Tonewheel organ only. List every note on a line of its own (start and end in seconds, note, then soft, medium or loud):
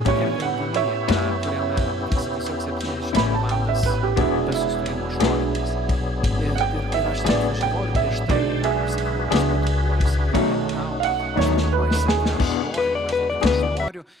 0.05 0.40 D3 medium
0.05 0.39 C#4 medium
0.05 0.40 F4 medium
0.05 0.40 G#5 medium
0.39 4.14 B3 medium
0.39 4.14 C#4 medium
0.39 4.13 E4 medium
0.39 4.14 G4 medium
4.18 8.25 F#3 medium
4.18 8.25 B3 medium
4.18 8.25 D4 medium
4.18 8.25 G#4 medium
8.29 8.63 D#3 medium
8.29 8.63 C5 medium
8.29 8.63 G5 medium
8.29 8.63 A5 medium
8.64 10.33 D4 medium
8.64 10.33 F#4 medium
8.64 10.33 G#4 medium
8.64 10.33 B4 medium
10.34 12.38 A3 medium
10.34 12.38 C#4 medium
10.34 12.37 D#4 medium
10.34 12.38 F#4 medium
12.40 13.88 G#3 medium
12.40 13.88 B3 medium
12.40 13.88 D4 medium
12.40 13.88 F#4 medium